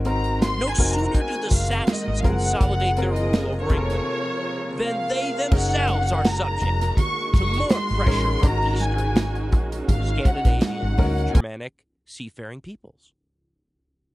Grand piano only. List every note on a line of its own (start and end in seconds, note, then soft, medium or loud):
0.00 0.05 C4 medium
0.00 0.06 D#4 medium
0.00 0.06 F#4 medium
0.00 0.06 A#4 medium
0.05 0.57 C4 medium
0.05 0.58 D#4 medium
0.05 0.58 F#4 medium
0.05 0.58 A#4 medium
0.78 1.80 C4 medium
0.78 1.81 D#4 medium
0.78 1.81 F#4 medium
0.78 1.81 A#4 medium
2.23 2.83 F3 medium
2.23 2.83 C4 medium
2.23 2.84 G#4 medium
2.23 2.84 A#4 medium
2.97 3.49 C4 medium
2.97 3.49 F4 medium
2.97 3.49 G#4 medium
2.97 3.49 A#4 medium
3.69 4.72 C3 medium
3.69 4.72 F4 medium
3.69 4.72 G#4 medium
3.69 3.77 A4 medium
3.77 4.76 A#4 medium
5.51 6.53 C#4 medium
5.51 6.54 D#4 medium
5.51 6.54 G#4 medium
5.51 6.54 A#4 medium
8.06 8.33 C#4 medium
8.06 8.33 D#4 medium
8.06 8.33 G#4 medium
8.06 8.33 A#4 medium
8.43 9.45 C#4 medium
8.43 9.45 D#4 medium
8.43 9.45 F#4 medium
8.43 9.46 A#4 medium
10.98 11.24 C#4 medium
10.98 11.25 D#4 medium
10.98 11.25 F#4 medium
10.98 11.25 A#4 medium
11.35 11.40 C4 medium
11.35 11.40 D#4 medium
11.35 11.40 F4 medium
11.35 11.40 A#4 medium